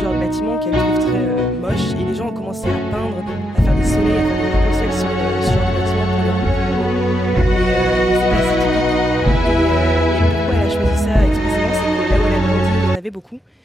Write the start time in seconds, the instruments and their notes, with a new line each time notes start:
Already playing: french horn section D#4
0.11 double bass section B1, cello section B2, viola section F#4, violin section F#4 B4
0.74 double bass section B1, cello section B2, violin section D#4 F#4, viola section F#4
1.05 double bass section B1, cello section B2, french horn section B3, violin section F#4 B4, viola section F#4
1.37 double bass section B1, cello section B2, viola section F#4, violin section B4 D#5
1.69 double bass section F#1, timpani F#2, cello section F#2, french horn section A3, violin section C#4 F#4, viola section F#4
2.00 double bass section F#1, cello section F#2, violin section F#4 A4, viola section F#4
2.63 double bass section F#1, cello section F#2 A3, violin section C#4 F#4 A4, viola section F#4
2.94 double bass section F#1, cello section F#2 G#3, viola section F#4, violin section F#4 G#4 A4
3.27 double bass section F#1, cello section F#2, viola section F#4, violin section A4 C#5
3.57 timpani F#2, double bass section F#2, cello section D#4, viola section F#4 A4, french horn section A4 C#5, violin section C#5 D#5 F#5, taiko, impact
4.54 taiko
4.85 cello section C#4, violin section C#5
5.48 cello section A3, violin section A4, taiko
6.43 cello section C#4, violin section C#5, taiko
6.74 cello section B3, violin section B4
7.37 double bass section B1, cello section F#4, viola section F#4 B4, french horn section B4 D#5, violin section D#5 F#5, taiko
8.31 cello section E4, violin section E5, taiko
8.63 cello section D#4, violin section D#5
9.26 double bass section E2, viola section E4, french horn section E4 B4, cello section E4, violin section E5 G#5, taiko
10.20 cello section A3, violin section A4, taiko low-mid
10.52 cello section G#3, violin section G#4, taiko low-mid
10.84 taiko low
11.14 double bass section F#2, cello section D#4, viola section F#4 A4, french horn section F#4 A4, violin section C#5 D#5 A5, taiko
12.10 taiko
12.41 cello section C#4, violin section C#5